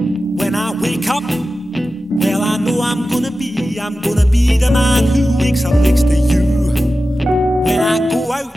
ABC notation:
X:1
M:4/4
L:1/16
Q:1/4=58
K:Bm
V:1 name="Tine electric piano"
z16 | z2 [Cc]4 [Dd]6 [Ff]2 [Ee]2 |]
V:2 name="Tine electric piano"
[F,A,D]4 z4 [F,A,D]2 z6 | z2 [B,,A,B,]12 z2 |]
V:3 name="808-style bass" clef=bass
z16 | B,,,3 C,,3 B,,,8 z2 |]